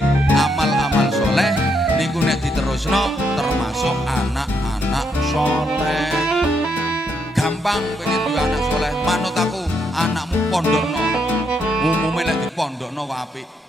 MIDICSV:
0, 0, Header, 1, 6, 480
1, 0, Start_track
1, 0, Key_signature, 0, "minor"
1, 0, Tempo, 323799
1, 1843, Time_signature, 4, 2, 24, 8
1, 18515, End_track
2, 0, Start_track
2, 0, Title_t, "Clarinet"
2, 0, Program_c, 0, 71
2, 0, Note_on_c, 0, 77, 86
2, 208, Note_off_c, 0, 77, 0
2, 217, Note_on_c, 0, 79, 95
2, 410, Note_on_c, 0, 80, 108
2, 432, Note_off_c, 0, 79, 0
2, 689, Note_on_c, 0, 78, 88
2, 712, Note_off_c, 0, 80, 0
2, 865, Note_on_c, 0, 79, 80
2, 887, Note_off_c, 0, 78, 0
2, 1051, Note_on_c, 0, 80, 107
2, 1073, Note_off_c, 0, 79, 0
2, 1212, Note_on_c, 0, 79, 81
2, 1234, Note_off_c, 0, 80, 0
2, 1358, Note_on_c, 0, 77, 76
2, 1380, Note_off_c, 0, 79, 0
2, 1647, Note_off_c, 0, 77, 0
2, 1656, Note_on_c, 0, 73, 80
2, 1843, Note_on_c, 0, 72, 79
2, 1866, Note_off_c, 0, 73, 0
2, 2108, Note_off_c, 0, 72, 0
2, 2117, Note_on_c, 0, 76, 97
2, 2316, Note_on_c, 0, 79, 103
2, 2338, Note_off_c, 0, 76, 0
2, 2594, Note_on_c, 0, 77, 89
2, 2616, Note_off_c, 0, 79, 0
2, 2774, Note_off_c, 0, 77, 0
2, 2783, Note_on_c, 0, 76, 92
2, 2963, Note_off_c, 0, 76, 0
2, 18515, End_track
3, 0, Start_track
3, 0, Title_t, "Steel-string acoustic guitar"
3, 0, Program_c, 1, 25
3, 0, Note_on_c, 1, 49, 69
3, 0, Note_on_c, 1, 53, 62
3, 0, Note_on_c, 1, 56, 73
3, 0, Note_on_c, 1, 61, 64
3, 0, Note_on_c, 1, 65, 73
3, 0, Note_on_c, 1, 70, 64
3, 233, Note_off_c, 1, 49, 0
3, 235, Note_off_c, 1, 53, 0
3, 238, Note_off_c, 1, 56, 0
3, 239, Note_off_c, 1, 61, 0
3, 244, Note_off_c, 1, 65, 0
3, 244, Note_off_c, 1, 70, 0
3, 430, Note_on_c, 1, 49, 82
3, 434, Note_on_c, 1, 61, 92
3, 435, Note_on_c, 1, 53, 93
3, 438, Note_on_c, 1, 56, 83
3, 441, Note_on_c, 1, 65, 106
3, 442, Note_on_c, 1, 70, 88
3, 579, Note_off_c, 1, 49, 0
3, 581, Note_off_c, 1, 61, 0
3, 582, Note_off_c, 1, 53, 0
3, 584, Note_off_c, 1, 56, 0
3, 585, Note_off_c, 1, 65, 0
3, 586, Note_off_c, 1, 70, 0
3, 895, Note_on_c, 1, 49, 75
3, 896, Note_on_c, 1, 53, 70
3, 902, Note_on_c, 1, 56, 71
3, 906, Note_on_c, 1, 61, 72
3, 906, Note_on_c, 1, 65, 78
3, 914, Note_on_c, 1, 70, 79
3, 1190, Note_off_c, 1, 49, 0
3, 1190, Note_off_c, 1, 53, 0
3, 1193, Note_off_c, 1, 56, 0
3, 1195, Note_off_c, 1, 65, 0
3, 1196, Note_off_c, 1, 61, 0
3, 1200, Note_off_c, 1, 70, 0
3, 1366, Note_on_c, 1, 49, 98
3, 1373, Note_on_c, 1, 53, 89
3, 1373, Note_on_c, 1, 56, 99
3, 1375, Note_on_c, 1, 61, 90
3, 1380, Note_on_c, 1, 70, 95
3, 1386, Note_on_c, 1, 65, 101
3, 1526, Note_off_c, 1, 49, 0
3, 1530, Note_off_c, 1, 53, 0
3, 1530, Note_off_c, 1, 56, 0
3, 1530, Note_off_c, 1, 61, 0
3, 1533, Note_off_c, 1, 70, 0
3, 1536, Note_off_c, 1, 65, 0
3, 1657, Note_on_c, 1, 70, 65
3, 1665, Note_on_c, 1, 65, 55
3, 1676, Note_on_c, 1, 61, 49
3, 1686, Note_on_c, 1, 56, 52
3, 1836, Note_off_c, 1, 70, 0
3, 1840, Note_off_c, 1, 65, 0
3, 1841, Note_off_c, 1, 56, 0
3, 1845, Note_off_c, 1, 61, 0
3, 1847, Note_on_c, 1, 55, 66
3, 1851, Note_on_c, 1, 48, 68
3, 1851, Note_on_c, 1, 58, 69
3, 1852, Note_on_c, 1, 64, 72
3, 1865, Note_on_c, 1, 67, 68
3, 2144, Note_off_c, 1, 55, 0
3, 2146, Note_off_c, 1, 48, 0
3, 2146, Note_off_c, 1, 58, 0
3, 2147, Note_off_c, 1, 64, 0
3, 2153, Note_off_c, 1, 67, 0
3, 2319, Note_on_c, 1, 48, 81
3, 2327, Note_on_c, 1, 58, 97
3, 2333, Note_on_c, 1, 55, 83
3, 2333, Note_on_c, 1, 64, 85
3, 2336, Note_on_c, 1, 67, 91
3, 2481, Note_off_c, 1, 48, 0
3, 2485, Note_off_c, 1, 58, 0
3, 2488, Note_off_c, 1, 55, 0
3, 2488, Note_off_c, 1, 64, 0
3, 2490, Note_off_c, 1, 67, 0
3, 2801, Note_on_c, 1, 48, 72
3, 2804, Note_on_c, 1, 55, 75
3, 2805, Note_on_c, 1, 58, 68
3, 2810, Note_on_c, 1, 64, 77
3, 2817, Note_on_c, 1, 67, 73
3, 3100, Note_off_c, 1, 48, 0
3, 3102, Note_off_c, 1, 55, 0
3, 3102, Note_off_c, 1, 58, 0
3, 3105, Note_off_c, 1, 64, 0
3, 3108, Note_off_c, 1, 67, 0
3, 3270, Note_on_c, 1, 48, 83
3, 3283, Note_on_c, 1, 55, 95
3, 3283, Note_on_c, 1, 58, 97
3, 3285, Note_on_c, 1, 64, 100
3, 3291, Note_on_c, 1, 67, 100
3, 3435, Note_off_c, 1, 48, 0
3, 3442, Note_off_c, 1, 55, 0
3, 3442, Note_off_c, 1, 58, 0
3, 3443, Note_off_c, 1, 64, 0
3, 3446, Note_off_c, 1, 67, 0
3, 3583, Note_on_c, 1, 67, 50
3, 3595, Note_on_c, 1, 64, 57
3, 3599, Note_on_c, 1, 58, 51
3, 3757, Note_off_c, 1, 67, 0
3, 3763, Note_off_c, 1, 64, 0
3, 3765, Note_off_c, 1, 58, 0
3, 3777, Note_on_c, 1, 55, 63
3, 3781, Note_on_c, 1, 60, 63
3, 3782, Note_on_c, 1, 52, 64
3, 3788, Note_on_c, 1, 64, 62
3, 3797, Note_on_c, 1, 69, 69
3, 4068, Note_off_c, 1, 55, 0
3, 4069, Note_off_c, 1, 60, 0
3, 4070, Note_off_c, 1, 52, 0
3, 4073, Note_off_c, 1, 64, 0
3, 4077, Note_off_c, 1, 69, 0
3, 4258, Note_on_c, 1, 55, 79
3, 4259, Note_on_c, 1, 52, 71
3, 4261, Note_on_c, 1, 64, 68
3, 4263, Note_on_c, 1, 60, 77
3, 4271, Note_on_c, 1, 69, 93
3, 4409, Note_off_c, 1, 52, 0
3, 4409, Note_off_c, 1, 55, 0
3, 4411, Note_off_c, 1, 60, 0
3, 4411, Note_off_c, 1, 64, 0
3, 4415, Note_off_c, 1, 69, 0
3, 4716, Note_on_c, 1, 52, 61
3, 4726, Note_on_c, 1, 60, 59
3, 4727, Note_on_c, 1, 55, 66
3, 4737, Note_on_c, 1, 64, 71
3, 4743, Note_on_c, 1, 69, 61
3, 5017, Note_off_c, 1, 52, 0
3, 5021, Note_off_c, 1, 60, 0
3, 5022, Note_off_c, 1, 55, 0
3, 5027, Note_off_c, 1, 64, 0
3, 5030, Note_off_c, 1, 69, 0
3, 5196, Note_on_c, 1, 52, 78
3, 5199, Note_on_c, 1, 55, 83
3, 5201, Note_on_c, 1, 69, 88
3, 5205, Note_on_c, 1, 60, 78
3, 5205, Note_on_c, 1, 64, 84
3, 5357, Note_off_c, 1, 52, 0
3, 5359, Note_off_c, 1, 55, 0
3, 5360, Note_off_c, 1, 69, 0
3, 5362, Note_off_c, 1, 60, 0
3, 5362, Note_off_c, 1, 64, 0
3, 5668, Note_on_c, 1, 48, 57
3, 5672, Note_on_c, 1, 64, 66
3, 5673, Note_on_c, 1, 59, 51
3, 5675, Note_on_c, 1, 55, 61
3, 5680, Note_on_c, 1, 67, 71
3, 5972, Note_off_c, 1, 48, 0
3, 5974, Note_off_c, 1, 64, 0
3, 5975, Note_off_c, 1, 59, 0
3, 5976, Note_off_c, 1, 55, 0
3, 5978, Note_off_c, 1, 67, 0
3, 6157, Note_on_c, 1, 48, 80
3, 6164, Note_on_c, 1, 55, 77
3, 6174, Note_on_c, 1, 59, 91
3, 6175, Note_on_c, 1, 64, 80
3, 6175, Note_on_c, 1, 67, 89
3, 6318, Note_off_c, 1, 48, 0
3, 6322, Note_off_c, 1, 55, 0
3, 6326, Note_off_c, 1, 59, 0
3, 6327, Note_off_c, 1, 64, 0
3, 6327, Note_off_c, 1, 67, 0
3, 6646, Note_on_c, 1, 48, 64
3, 6652, Note_on_c, 1, 59, 56
3, 6656, Note_on_c, 1, 55, 69
3, 6657, Note_on_c, 1, 64, 66
3, 6665, Note_on_c, 1, 67, 79
3, 6941, Note_off_c, 1, 48, 0
3, 6944, Note_off_c, 1, 59, 0
3, 6946, Note_off_c, 1, 55, 0
3, 6947, Note_off_c, 1, 64, 0
3, 6951, Note_off_c, 1, 67, 0
3, 7130, Note_on_c, 1, 48, 76
3, 7138, Note_on_c, 1, 55, 89
3, 7142, Note_on_c, 1, 59, 81
3, 7145, Note_on_c, 1, 64, 96
3, 7146, Note_on_c, 1, 67, 83
3, 7284, Note_off_c, 1, 48, 0
3, 7288, Note_off_c, 1, 55, 0
3, 7290, Note_off_c, 1, 59, 0
3, 7292, Note_off_c, 1, 64, 0
3, 7292, Note_off_c, 1, 67, 0
3, 7626, Note_on_c, 1, 50, 62
3, 7628, Note_on_c, 1, 53, 64
3, 7629, Note_on_c, 1, 60, 60
3, 7635, Note_on_c, 1, 62, 73
3, 7635, Note_on_c, 1, 69, 69
3, 7911, Note_off_c, 1, 50, 0
3, 7912, Note_off_c, 1, 53, 0
3, 7913, Note_off_c, 1, 60, 0
3, 7916, Note_off_c, 1, 62, 0
3, 7916, Note_off_c, 1, 69, 0
3, 8084, Note_on_c, 1, 50, 85
3, 8090, Note_on_c, 1, 53, 76
3, 8094, Note_on_c, 1, 62, 82
3, 8097, Note_on_c, 1, 60, 93
3, 8103, Note_on_c, 1, 69, 78
3, 8241, Note_off_c, 1, 50, 0
3, 8244, Note_off_c, 1, 53, 0
3, 8247, Note_off_c, 1, 62, 0
3, 8248, Note_off_c, 1, 60, 0
3, 8251, Note_off_c, 1, 69, 0
3, 8569, Note_on_c, 1, 50, 66
3, 8579, Note_on_c, 1, 53, 72
3, 8579, Note_on_c, 1, 60, 66
3, 8580, Note_on_c, 1, 62, 68
3, 8587, Note_on_c, 1, 69, 71
3, 8863, Note_off_c, 1, 50, 0
3, 8868, Note_off_c, 1, 53, 0
3, 8868, Note_off_c, 1, 60, 0
3, 8868, Note_off_c, 1, 62, 0
3, 8872, Note_off_c, 1, 69, 0
3, 9052, Note_on_c, 1, 50, 78
3, 9057, Note_on_c, 1, 60, 89
3, 9058, Note_on_c, 1, 53, 75
3, 9065, Note_on_c, 1, 62, 91
3, 9068, Note_on_c, 1, 69, 92
3, 9206, Note_off_c, 1, 50, 0
3, 9208, Note_off_c, 1, 60, 0
3, 9209, Note_off_c, 1, 53, 0
3, 9212, Note_off_c, 1, 62, 0
3, 9214, Note_off_c, 1, 69, 0
3, 9542, Note_on_c, 1, 52, 55
3, 9543, Note_on_c, 1, 59, 54
3, 9551, Note_on_c, 1, 62, 63
3, 9556, Note_on_c, 1, 68, 67
3, 9830, Note_off_c, 1, 52, 0
3, 9830, Note_off_c, 1, 59, 0
3, 9834, Note_off_c, 1, 62, 0
3, 9837, Note_off_c, 1, 68, 0
3, 10022, Note_on_c, 1, 52, 81
3, 10031, Note_on_c, 1, 59, 71
3, 10037, Note_on_c, 1, 62, 77
3, 10043, Note_on_c, 1, 68, 87
3, 10171, Note_off_c, 1, 52, 0
3, 10175, Note_off_c, 1, 59, 0
3, 10178, Note_off_c, 1, 62, 0
3, 10181, Note_off_c, 1, 68, 0
3, 10501, Note_on_c, 1, 52, 67
3, 10510, Note_on_c, 1, 59, 58
3, 10510, Note_on_c, 1, 62, 58
3, 10524, Note_on_c, 1, 68, 66
3, 10789, Note_off_c, 1, 52, 0
3, 10794, Note_off_c, 1, 59, 0
3, 10794, Note_off_c, 1, 62, 0
3, 10801, Note_off_c, 1, 68, 0
3, 10970, Note_on_c, 1, 52, 70
3, 10972, Note_on_c, 1, 62, 80
3, 10975, Note_on_c, 1, 59, 78
3, 10986, Note_on_c, 1, 68, 96
3, 11126, Note_off_c, 1, 52, 0
3, 11126, Note_off_c, 1, 62, 0
3, 11128, Note_off_c, 1, 59, 0
3, 11133, Note_off_c, 1, 68, 0
3, 11454, Note_on_c, 1, 52, 56
3, 11458, Note_on_c, 1, 55, 58
3, 11462, Note_on_c, 1, 60, 63
3, 11466, Note_on_c, 1, 64, 65
3, 11473, Note_on_c, 1, 69, 61
3, 11747, Note_off_c, 1, 52, 0
3, 11749, Note_off_c, 1, 55, 0
3, 11751, Note_off_c, 1, 60, 0
3, 11753, Note_off_c, 1, 64, 0
3, 11756, Note_off_c, 1, 69, 0
3, 11944, Note_on_c, 1, 52, 70
3, 11945, Note_on_c, 1, 55, 71
3, 11953, Note_on_c, 1, 64, 80
3, 11956, Note_on_c, 1, 60, 79
3, 11959, Note_on_c, 1, 69, 71
3, 12093, Note_off_c, 1, 52, 0
3, 12093, Note_off_c, 1, 55, 0
3, 12097, Note_off_c, 1, 64, 0
3, 12099, Note_off_c, 1, 60, 0
3, 12100, Note_off_c, 1, 69, 0
3, 12437, Note_on_c, 1, 52, 60
3, 12438, Note_on_c, 1, 60, 61
3, 12439, Note_on_c, 1, 55, 58
3, 12449, Note_on_c, 1, 69, 65
3, 12450, Note_on_c, 1, 64, 72
3, 12719, Note_off_c, 1, 52, 0
3, 12719, Note_off_c, 1, 60, 0
3, 12720, Note_off_c, 1, 55, 0
3, 12724, Note_off_c, 1, 69, 0
3, 12725, Note_off_c, 1, 64, 0
3, 12907, Note_on_c, 1, 52, 91
3, 12908, Note_on_c, 1, 55, 92
3, 12912, Note_on_c, 1, 64, 91
3, 12913, Note_on_c, 1, 60, 82
3, 12919, Note_on_c, 1, 69, 89
3, 13055, Note_off_c, 1, 52, 0
3, 13056, Note_off_c, 1, 55, 0
3, 13057, Note_off_c, 1, 64, 0
3, 13058, Note_off_c, 1, 60, 0
3, 13061, Note_off_c, 1, 69, 0
3, 13399, Note_on_c, 1, 47, 56
3, 13404, Note_on_c, 1, 53, 61
3, 13406, Note_on_c, 1, 57, 70
3, 13408, Note_on_c, 1, 69, 65
3, 13411, Note_on_c, 1, 62, 60
3, 13680, Note_off_c, 1, 47, 0
3, 13683, Note_off_c, 1, 53, 0
3, 13684, Note_off_c, 1, 57, 0
3, 13685, Note_off_c, 1, 69, 0
3, 13686, Note_off_c, 1, 62, 0
3, 13875, Note_on_c, 1, 47, 74
3, 13880, Note_on_c, 1, 53, 75
3, 13880, Note_on_c, 1, 57, 80
3, 13887, Note_on_c, 1, 62, 81
3, 13888, Note_on_c, 1, 69, 84
3, 14020, Note_off_c, 1, 47, 0
3, 14022, Note_off_c, 1, 53, 0
3, 14022, Note_off_c, 1, 57, 0
3, 14026, Note_off_c, 1, 62, 0
3, 14026, Note_off_c, 1, 69, 0
3, 14358, Note_on_c, 1, 47, 67
3, 14370, Note_on_c, 1, 53, 69
3, 14374, Note_on_c, 1, 57, 72
3, 14374, Note_on_c, 1, 62, 62
3, 14375, Note_on_c, 1, 69, 68
3, 14641, Note_off_c, 1, 47, 0
3, 14646, Note_off_c, 1, 53, 0
3, 14648, Note_off_c, 1, 57, 0
3, 14648, Note_off_c, 1, 62, 0
3, 14649, Note_off_c, 1, 69, 0
3, 14814, Note_on_c, 1, 47, 83
3, 14829, Note_on_c, 1, 53, 89
3, 14831, Note_on_c, 1, 57, 80
3, 14833, Note_on_c, 1, 62, 103
3, 14839, Note_on_c, 1, 69, 100
3, 14970, Note_off_c, 1, 47, 0
3, 14977, Note_off_c, 1, 53, 0
3, 14978, Note_off_c, 1, 57, 0
3, 14979, Note_off_c, 1, 62, 0
3, 14982, Note_off_c, 1, 69, 0
3, 15303, Note_on_c, 1, 52, 58
3, 15308, Note_on_c, 1, 57, 65
3, 15314, Note_on_c, 1, 62, 65
3, 15318, Note_on_c, 1, 64, 73
3, 15321, Note_on_c, 1, 69, 58
3, 15594, Note_off_c, 1, 52, 0
3, 15596, Note_off_c, 1, 57, 0
3, 15599, Note_off_c, 1, 62, 0
3, 15601, Note_off_c, 1, 64, 0
3, 15603, Note_off_c, 1, 69, 0
3, 15774, Note_on_c, 1, 52, 85
3, 15775, Note_on_c, 1, 62, 89
3, 15776, Note_on_c, 1, 57, 84
3, 15785, Note_on_c, 1, 64, 77
3, 15793, Note_on_c, 1, 69, 103
3, 15930, Note_off_c, 1, 52, 0
3, 15931, Note_off_c, 1, 57, 0
3, 15931, Note_off_c, 1, 62, 0
3, 15936, Note_off_c, 1, 64, 0
3, 15940, Note_off_c, 1, 69, 0
3, 16255, Note_on_c, 1, 52, 59
3, 16256, Note_on_c, 1, 57, 61
3, 16262, Note_on_c, 1, 64, 79
3, 16264, Note_on_c, 1, 62, 64
3, 16274, Note_on_c, 1, 69, 69
3, 16550, Note_off_c, 1, 52, 0
3, 16551, Note_off_c, 1, 57, 0
3, 16554, Note_off_c, 1, 64, 0
3, 16555, Note_off_c, 1, 62, 0
3, 16560, Note_off_c, 1, 69, 0
3, 16726, Note_on_c, 1, 52, 85
3, 16735, Note_on_c, 1, 62, 85
3, 16736, Note_on_c, 1, 57, 94
3, 16739, Note_on_c, 1, 64, 88
3, 16744, Note_on_c, 1, 69, 85
3, 16887, Note_off_c, 1, 52, 0
3, 16892, Note_off_c, 1, 57, 0
3, 16892, Note_off_c, 1, 62, 0
3, 16894, Note_off_c, 1, 64, 0
3, 16896, Note_off_c, 1, 69, 0
3, 17206, Note_on_c, 1, 52, 56
3, 17209, Note_on_c, 1, 60, 60
3, 17210, Note_on_c, 1, 55, 56
3, 17215, Note_on_c, 1, 69, 58
3, 17217, Note_on_c, 1, 64, 62
3, 17507, Note_off_c, 1, 52, 0
3, 17508, Note_off_c, 1, 60, 0
3, 17509, Note_off_c, 1, 55, 0
3, 17511, Note_off_c, 1, 69, 0
3, 17512, Note_off_c, 1, 64, 0
3, 17679, Note_on_c, 1, 52, 69
3, 17683, Note_on_c, 1, 55, 88
3, 17690, Note_on_c, 1, 60, 91
3, 17695, Note_on_c, 1, 64, 82
3, 17702, Note_on_c, 1, 69, 87
3, 17844, Note_off_c, 1, 52, 0
3, 17846, Note_off_c, 1, 55, 0
3, 17850, Note_off_c, 1, 60, 0
3, 17853, Note_off_c, 1, 64, 0
3, 17856, Note_off_c, 1, 69, 0
3, 18170, Note_on_c, 1, 52, 68
3, 18180, Note_on_c, 1, 60, 66
3, 18180, Note_on_c, 1, 64, 66
3, 18182, Note_on_c, 1, 55, 63
3, 18191, Note_on_c, 1, 69, 58
3, 18470, Note_off_c, 1, 52, 0
3, 18474, Note_off_c, 1, 60, 0
3, 18475, Note_off_c, 1, 55, 0
3, 18475, Note_off_c, 1, 64, 0
3, 18480, Note_off_c, 1, 69, 0
3, 18515, End_track
4, 0, Start_track
4, 0, Title_t, "Violin"
4, 0, Program_c, 2, 40
4, 4238, Note_on_c, 2, 57, 82
4, 4523, Note_on_c, 2, 62, 82
4, 4545, Note_off_c, 2, 57, 0
4, 4710, Note_off_c, 2, 62, 0
4, 4719, Note_on_c, 2, 60, 90
4, 5015, Note_off_c, 2, 60, 0
4, 5045, Note_on_c, 2, 59, 76
4, 5339, Note_off_c, 2, 59, 0
4, 5512, Note_on_c, 2, 59, 84
4, 6122, Note_off_c, 2, 59, 0
4, 7365, Note_on_c, 2, 59, 52
4, 7448, Note_on_c, 2, 60, 83
4, 7471, Note_off_c, 2, 59, 0
4, 7616, Note_off_c, 2, 60, 0
4, 7637, Note_on_c, 2, 57, 77
4, 7911, Note_on_c, 2, 59, 87
4, 7933, Note_off_c, 2, 57, 0
4, 8380, Note_off_c, 2, 59, 0
4, 8394, Note_on_c, 2, 60, 80
4, 8828, Note_off_c, 2, 60, 0
4, 8859, Note_on_c, 2, 62, 82
4, 8941, Note_off_c, 2, 62, 0
4, 9064, Note_on_c, 2, 64, 93
4, 9352, Note_on_c, 2, 65, 98
4, 9374, Note_off_c, 2, 64, 0
4, 9543, Note_on_c, 2, 62, 93
4, 9565, Note_off_c, 2, 65, 0
4, 9836, Note_on_c, 2, 64, 93
4, 9858, Note_off_c, 2, 62, 0
4, 10783, Note_off_c, 2, 64, 0
4, 11928, Note_on_c, 2, 57, 88
4, 12241, Note_on_c, 2, 62, 85
4, 12263, Note_off_c, 2, 57, 0
4, 12408, Note_on_c, 2, 60, 92
4, 12430, Note_off_c, 2, 62, 0
4, 12701, Note_off_c, 2, 60, 0
4, 12710, Note_on_c, 2, 59, 80
4, 13012, Note_off_c, 2, 59, 0
4, 13158, Note_on_c, 2, 59, 80
4, 13787, Note_off_c, 2, 59, 0
4, 15774, Note_on_c, 2, 57, 87
4, 16051, Note_on_c, 2, 62, 83
4, 16073, Note_off_c, 2, 57, 0
4, 16240, Note_on_c, 2, 64, 103
4, 16263, Note_off_c, 2, 62, 0
4, 16520, Note_on_c, 2, 59, 92
4, 16542, Note_off_c, 2, 64, 0
4, 17003, Note_off_c, 2, 59, 0
4, 17012, Note_on_c, 2, 59, 92
4, 17190, Note_off_c, 2, 59, 0
4, 17214, Note_on_c, 2, 57, 92
4, 17976, Note_on_c, 2, 59, 71
4, 17999, Note_off_c, 2, 57, 0
4, 18515, Note_off_c, 2, 59, 0
4, 18515, End_track
5, 0, Start_track
5, 0, Title_t, "Upright bass"
5, 0, Program_c, 3, 32
5, 0, Note_on_c, 3, 37, 92
5, 387, Note_off_c, 3, 37, 0
5, 396, Note_on_c, 3, 41, 88
5, 858, Note_off_c, 3, 41, 0
5, 867, Note_on_c, 3, 46, 83
5, 1147, Note_off_c, 3, 46, 0
5, 1348, Note_on_c, 3, 44, 91
5, 1820, Note_off_c, 3, 44, 0
5, 1831, Note_on_c, 3, 43, 95
5, 2301, Note_off_c, 3, 43, 0
5, 2316, Note_on_c, 3, 41, 91
5, 2777, Note_off_c, 3, 41, 0
5, 2786, Note_on_c, 3, 40, 88
5, 3257, Note_off_c, 3, 40, 0
5, 3274, Note_on_c, 3, 36, 90
5, 3741, Note_off_c, 3, 36, 0
5, 3757, Note_on_c, 3, 33, 75
5, 4524, Note_off_c, 3, 33, 0
5, 4704, Note_on_c, 3, 33, 75
5, 5117, Note_off_c, 3, 33, 0
5, 5187, Note_on_c, 3, 35, 67
5, 5599, Note_off_c, 3, 35, 0
5, 5667, Note_on_c, 3, 36, 84
5, 6438, Note_off_c, 3, 36, 0
5, 6632, Note_on_c, 3, 31, 76
5, 7401, Note_off_c, 3, 31, 0
5, 7592, Note_on_c, 3, 38, 96
5, 8362, Note_off_c, 3, 38, 0
5, 8548, Note_on_c, 3, 33, 75
5, 9320, Note_off_c, 3, 33, 0
5, 9512, Note_on_c, 3, 40, 81
5, 10283, Note_off_c, 3, 40, 0
5, 10474, Note_on_c, 3, 35, 74
5, 11244, Note_off_c, 3, 35, 0
5, 11452, Note_on_c, 3, 33, 86
5, 12215, Note_off_c, 3, 33, 0
5, 12410, Note_on_c, 3, 28, 71
5, 13174, Note_off_c, 3, 28, 0
5, 13365, Note_on_c, 3, 35, 80
5, 14132, Note_off_c, 3, 35, 0
5, 14319, Note_on_c, 3, 41, 83
5, 15089, Note_off_c, 3, 41, 0
5, 15281, Note_on_c, 3, 40, 96
5, 16051, Note_off_c, 3, 40, 0
5, 16236, Note_on_c, 3, 35, 76
5, 17008, Note_off_c, 3, 35, 0
5, 17193, Note_on_c, 3, 33, 84
5, 17967, Note_off_c, 3, 33, 0
5, 18159, Note_on_c, 3, 40, 73
5, 18515, Note_off_c, 3, 40, 0
5, 18515, End_track
6, 0, Start_track
6, 0, Title_t, "Muted upright bass strokes"
6, 1164, Note_on_c, 9, 29, 44
6, 1312, Note_off_c, 9, 29, 0
6, 18515, End_track
0, 0, End_of_file